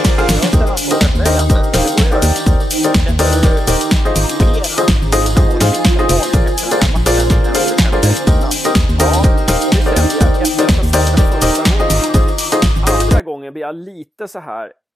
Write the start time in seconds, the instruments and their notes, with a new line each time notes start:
Already playing: ambient pad D4 C5 G#5, upright piano F4 G#4 A#4 C5 D5, violin section A#4 G#5 C6 D6
0.04 kick, snare, closed hi-hat, ride, tambourine, cabasa, shaker
0.18 upright piano F4 G#4 A#4 C5 F5, tambourine, cabasa
0.29 fm bass G#1, snare, open hi-hat, cabasa, shaker
0.42 snare, closed hi-hat, tambourine, cabasa
0.52 fm bass D#2, ambient pad D#4, upright piano D#4 G4 A#4 C5 D#5, kick, closed hi-hat, tambourine, cabasa, shaker
0.67 tambourine, cabasa
0.77 ambient pad G5, open hi-hat, cabasa, shaker
0.91 upright piano D#4 G4 A#4 C5 D#5, closed hi-hat, tambourine, cabasa
1.01 fm bass D#2, kick, snare, closed hi-hat, tambourine, cabasa, shaker
1.15 fm bass D#2, tambourine, cabasa
1.25 upright piano D#4 G4 A#4 C5 D#5, open hi-hat, cabasa, shaker
1.39 closed hi-hat, tambourine, cabasa
1.50 fm bass D#1, upright piano D#4 G4 A#4 C5 D#5, kick, closed hi-hat, tambourine, cabasa, shaker
1.64 tambourine, cabasa
1.73 fm bass D#1, upright piano D#4 G4 A#4 C5 F5, snare, open hi-hat, cabasa, shaker
1.88 closed hi-hat, tambourine, cabasa
1.98 kick, snare, closed hi-hat, cabasa, shaker
2.11 upright piano D#4 G4 A#4 C5 D5, tambourine, cabasa
2.22 fm bass D#2, snare, open hi-hat, cabasa, shaker
2.36 snare, closed hi-hat, tambourine, cabasa
2.46 fm bass D#2, upright piano D#4 G4 A#4 C5 D5, kick, closed hi-hat, tambourine, cabasa, shaker
2.60 tambourine, cabasa
2.70 ambient pad D6, open hi-hat, cabasa, shaker
2.83 upright piano D#4 G4 A#4 C5 D5, ambient pad A#5, closed hi-hat, tambourine, cabasa
2.94 fm bass D#2, kick, snare, closed hi-hat, tambourine, cabasa, shaker
3.08 fm bass D#2, tambourine, cabasa
3.19 upright piano D#4 G4 A#4 C5 D5, open hi-hat, cabasa
3.33 closed hi-hat, tambourine, cabasa
3.43 fm bass D#1, upright piano D#4 G4 A#4 C5 D5, kick, snare, closed hi-hat, tambourine, cabasa, shaker
3.57 tambourine, cabasa
3.67 fm bass D#1, upright piano D#4 G4 A#4 C5 D#5, open hi-hat, cabasa, shaker
3.81 closed hi-hat, tambourine, cabasa
3.91 kick, snare, closed hi-hat, cabasa, shaker
4.05 upright piano D#4 F4 G#4 C5 D#5, tambourine, cabasa
4.16 fm bass G#1, ambient pad F4, open hi-hat, cabasa, shaker
4.29 closed hi-hat, tambourine, cabasa
4.35 ambient pad G#5
4.40 fm bass G#1, upright piano D#4 F4 G#4 C5 D#5, kick, closed hi-hat, tambourine, cabasa, shaker
4.54 ambient pad C5, tambourine, cabasa
4.64 open hi-hat, cabasa, shaker
4.78 upright piano D#4 F4 G#4 C5 D#5, closed hi-hat, tambourine, cabasa
4.88 fm bass G#1, kick, snare, closed hi-hat, tambourine, cabasa, shaker
5.02 fm bass G#1, tambourine, cabasa
5.12 upright piano D#4 F4 G#4 C5 D#5, open hi-hat, cabasa, shaker
5.26 closed hi-hat, tambourine, cabasa
5.37 fm bass G#2, upright piano D#4 F4 G#4 C5 D#5, kick, closed hi-hat, tambourine, cabasa, shaker
5.50 tambourine, cabasa
5.60 fm bass G#2, upright piano D#4 F4 G#4 C5 F5, snare, open hi-hat, cabasa, shaker
5.74 closed hi-hat, tambourine, cabasa
5.84 kick, snare, closed hi-hat, tambourine, cabasa, shaker
5.99 upright piano D#4 F4 G#4 C5 D#5, tambourine, cabasa
6.09 fm bass F1, snare, open hi-hat, cabasa, shaker
6.23 snare, closed hi-hat, tambourine, cabasa
6.33 fm bass A#1, ambient pad D4, upright piano F4 G#4 A#4 C5 D5, kick, closed hi-hat, tambourine, cabasa, shaker
6.47 tambourine, cabasa
6.58 open hi-hat, cabasa, shaker
6.71 upright piano F4 G#4 A#4 C5 D5, closed hi-hat, tambourine, cabasa
6.82 fm bass A#1, kick, snare, closed hi-hat, tambourine, cabasa, shaker
6.95 fm bass A#1, tambourine, cabasa
7.06 upright piano F4 G#4 A#4 C5 D5, open hi-hat, cabasa
7.20 closed hi-hat, tambourine, cabasa
7.30 fm bass A#2, upright piano F4 G#4 A#4 C5 D5, kick, snare, closed hi-hat, tambourine, cabasa, shaker
7.44 tambourine, cabasa
7.55 upright piano F4 G#4 A#4 C5 F5, open hi-hat, cabasa, shaker
7.68 closed hi-hat, tambourine, cabasa
7.78 kick, snare, closed hi-hat, tambourine, cabasa, shaker
7.92 upright piano F4 G#4 A#4 C5 D5, tambourine, cabasa
8.03 fm bass G#2, open hi-hat, cabasa, shaker
8.15 closed hi-hat, tambourine, cabasa
8.27 fm bass D#2, upright piano D#4 G4 A#4 C5 D#5, ambient pad D#4, kick, closed hi-hat, tambourine, cabasa, shaker
8.41 tambourine, cabasa
8.51 open hi-hat, cabasa, shaker
8.56 ambient pad G5
8.64 upright piano D#4 G4 A#4 C5 D#5, closed hi-hat, tambourine, cabasa
8.75 fm bass D#2, kick, snare, closed hi-hat, cabasa, shaker
8.89 fm bass D#2, tambourine, cabasa
9.00 upright piano D#4 G4 A#4 C5 D#5, open hi-hat, cabasa, shaker
9.13 closed hi-hat, tambourine, cabasa
9.23 fm bass D#1, upright piano D#4 G4 A#4 C5 D#5, kick, closed hi-hat, tambourine, cabasa, shaker
9.38 tambourine, cabasa
9.48 fm bass D#1, upright piano D#4 G4 A#4 C5 F5, snare, open hi-hat, cabasa, shaker
9.61 closed hi-hat, tambourine, cabasa
9.72 kick, snare, closed hi-hat, tambourine, cabasa, shaker
9.86 upright piano D#4 G4 A#4 C5 D5, tambourine, cabasa
9.96 fm bass D#2, snare, open hi-hat, cabasa, shaker
10.10 snare, closed hi-hat, tambourine, cabasa
10.15 ambient pad A#5
10.21 fm bass D#2, upright piano D#4 G4 A#4 C5 D5, ambient pad D6, kick, closed hi-hat, tambourine, cabasa, shaker
10.34 tambourine, cabasa
10.45 open hi-hat, cabasa, shaker
10.58 upright piano D#4 G4 A#4 C5 D5, closed hi-hat, tambourine, cabasa
10.69 fm bass D#2, kick, snare, closed hi-hat, tambourine, cabasa, shaker
10.83 fm bass D#2, tambourine, cabasa
10.93 upright piano D#4 G4 A#4 C5 D5, open hi-hat, cabasa
11.07 closed hi-hat, tambourine, cabasa
11.17 fm bass D#1, upright piano D#4 G4 A#4 C5 D5, kick, snare, closed hi-hat, tambourine, cabasa, shaker
11.31 tambourine, cabasa
11.42 fm bass D#1, upright piano D#4 G4 A#4 C5 D#5, open hi-hat, cabasa, shaker
11.54 closed hi-hat, tambourine, cabasa
11.65 kick, snare, closed hi-hat, tambourine, cabasa, shaker
11.79 upright piano D#4 F4 G#4 C5 D#5, tambourine, cabasa
11.90 fm bass G#1, ambient pad F4, open hi-hat, cabasa, shaker
12.04 closed hi-hat, tambourine, cabasa
12.12 fm bass G#1, upright piano D#4 F4 G#4 C5 D#5, ambient pad C5 G#5, kick, closed hi-hat, tambourine, cabasa, shaker
12.28 tambourine, cabasa
12.38 open hi-hat, cabasa, shaker
12.52 upright piano D#4 F4 G#4 C5 D#5, closed hi-hat, tambourine, cabasa
12.62 fm bass G#1, kick, snare, closed hi-hat, tambourine, cabasa, shaker
12.75 fm bass G#1, tambourine, cabasa
12.87 upright piano D#4 F4 G#4 C5 D#5, open hi-hat, cabasa, shaker
13.00 closed hi-hat, tambourine, cabasa
13.11 fm bass G#2, upright piano D#4 F4 G#4 C5 D#5, kick, closed hi-hat, tambourine, cabasa, shaker